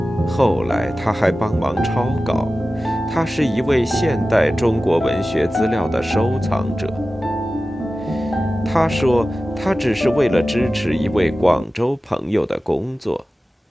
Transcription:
0.00 1.75 A#1 soft
0.00 0.18 F2 soft
0.00 1.26 F3 soft
0.00 0.45 C4 soft
0.00 0.71 D4 soft
0.00 0.70 G#5 medium
0.00 1.80 A#5 medium
0.18 0.61 F2 soft
0.45 0.88 C4 soft
0.69 1.14 D4 soft
0.69 1.77 F5 medium
0.99 1.41 C4 soft
1.26 1.68 F3 soft
1.52 1.79 F2 soft
1.77 3.90 A1 soft
1.77 2.86 G5 medium
2.07 2.49 E2 soft
2.33 2.76 A3 soft
2.60 3.03 C4 soft
2.85 3.30 E4 soft
2.85 3.93 A5 medium
3.14 3.56 C4 soft
3.41 3.83 A3 soft
3.68 4.11 E2 soft
3.91 6.09 A1 soft
3.91 5.01 G5 medium
4.21 4.65 A3 soft
4.50 4.92 E2 soft
4.77 5.19 C4 soft
5.01 5.46 E4 soft
5.01 5.56 E5 medium
5.31 5.74 C4 soft
5.55 6.02 A3 soft
5.55 6.12 F#5 medium
5.85 6.13 E2 soft
6.11 8.34 G1 soft
6.11 7.25 G5 medium
6.42 6.87 D2 soft
6.69 7.15 A3 soft
6.97 7.43 D4 soft
7.22 7.70 E4 soft
7.22 8.36 A5 medium
7.52 7.98 D4 soft
7.80 8.26 A3 soft
8.08 8.53 D2 soft
8.33 10.57 G1 soft
8.33 10.02 G5 medium
8.64 9.09 A3 soft
8.91 9.36 D2 soft
9.19 9.65 D4 soft
9.47 9.93 E4 soft
9.75 10.21 D4 soft
10.01 10.50 A3 soft
10.01 10.60 D5 medium
10.31 10.61 D2 soft
10.58 11.63 G#1 soft
10.58 11.63 C5 medium
10.89 11.37 D#2 soft
11.18 11.63 G3 soft
11.47 11.63 C4 soft

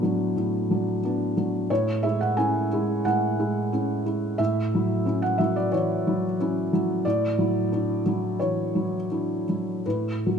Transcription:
0.00 0.32 A2 soft
0.00 0.03 F#3 soft
0.00 0.33 F#3 soft
0.00 1.04 B3 soft
0.00 0.03 D4 soft
0.00 0.33 D4 soft
0.00 1.02 B4 medium
0.36 1.66 A2 soft
0.71 1.00 F#3 soft
0.71 1.01 D4 soft
1.04 1.34 B3 soft
1.04 1.34 D4 soft
1.37 1.67 F#3 soft
1.37 1.67 D4 soft
1.70 3.01 A2 soft
1.70 2.03 C#5 medium
2.03 2.34 G#3 soft
2.03 2.34 E4 soft
2.03 2.20 E5 medium
2.21 2.37 F#5 medium
2.37 2.68 C#4 soft
2.37 2.68 E4 soft
2.37 3.04 G#5 medium
2.73 3.02 G#3 soft
2.73 3.02 E4 soft
3.05 4.36 A2 soft
3.05 4.39 F#5 medium
3.39 3.69 G#3 soft
3.39 3.69 E4 soft
3.73 4.03 C#4 soft
3.73 4.03 E4 soft
4.06 4.36 G#3 soft
4.06 4.36 E4 soft
4.38 5.68 A2 medium
4.38 5.22 E5 medium
4.75 5.04 F#3 soft
4.75 5.04 E4 soft
5.05 5.36 C#4 soft
5.05 5.36 E4 soft
5.22 5.39 F#5 medium
5.38 5.69 F#3 soft
5.38 5.69 E4 soft
5.38 5.55 E5 medium
5.56 5.72 D5 medium
5.72 6.25 E3 soft
5.72 6.71 C#5 medium
6.07 6.36 F#3 soft
6.07 6.36 E4 soft
6.40 6.69 C#4 soft
6.40 6.70 E4 soft
6.73 7.02 F#3 soft
6.73 7.03 E4 soft
7.05 8.36 A2 soft
7.05 8.40 D5 medium
7.38 7.69 F#3 soft
7.38 7.69 E4 soft
7.72 8.02 D4 soft
7.72 8.03 E4 soft
8.06 8.36 F#3 soft
8.06 8.37 E4 soft
8.40 8.96 E3 soft
8.40 9.85 C#5 medium
8.75 9.06 F#3 soft
8.75 9.06 E4 soft
9.12 9.44 D4 soft
9.12 9.44 E4 soft
9.49 9.82 F#3 soft
9.49 9.82 E4 soft
9.86 10.38 A2 soft
9.86 10.38 B4 medium
10.26 10.38 F#3 soft
10.26 10.38 F#4 soft

